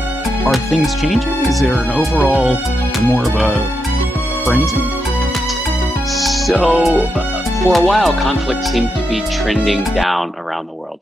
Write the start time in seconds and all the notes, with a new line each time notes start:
Already playing: F#3 C#4 A4 F#5
0.25 F#1 A3 G#5, low woodblock, shaker
0.40 F#4
0.55 kick, clap
0.71 C#5
0.84 F#1 C#4, low woodblock, shaker
1.00 C#5
1.15 B2 C#4 E4 A5, kick
1.31 B3 F#4
1.45 B1 F#5, low woodblock, shaker
1.75 D#4 F#4 G#5, kick
2.05 B1, shaker
2.21 F#4
2.35 C#4 F#5, kick
2.41 C#5
2.51 C#5
2.65 B1 B3, shaker
2.81 C#5 G#5
2.95 E4, kick, clap
3.10 F#4
3.25 B1 D#4 F#5 A5, shaker
3.40 low woodblock
3.55 C#4 F#4, kick
3.85 B1 B5, low woodblock, shaker
4.00 F#4 C#6
4.15 D#4 C#6, kick
4.31 C#5
4.45 B1, shaker
4.61 C#5
4.76 C#4 E4, kick
4.92 F#4
5.05 B1 B3 F#4 B5, low woodblock, shaker
5.22 C#4
5.35 B4, kick, clap
5.52 C#5
5.66 B1 D#4, low woodblock, shaker
5.82 F#4
5.96 F#3 C#4 G#5, kick
6.12 C#5
6.22 F#1 C#4, low woodblock, shaker
6.42 A4 C#5
6.55 D#4 E4 F#5, kick
6.71 F#4
6.85 F#1 F#5, shaker
7.15 C#4 F#4 F#5, kick
7.45 F#1 A3 A5, shaker
7.61 F#4
7.76 kick, clap
7.91 C#5
8.05 F#1 C#4, shaker
8.21 C#5, low woodblock
8.36 C#4 E4 F#5, kick
8.51 F#4
8.65 F#1 F#5, low woodblock, shaker
8.96 D#4 F#4 E5, kick
9.26 F#1, shaker
9.40 F#4
9.56 C#4 E5, kick
9.71 C#5
9.79 G#5
9.85 F#1 A3 F#5, low woodblock, shaker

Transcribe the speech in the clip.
are things changing? Is there an overall more of a frenzy? So, uh, for a while, conflict seemed to be trending down around the world.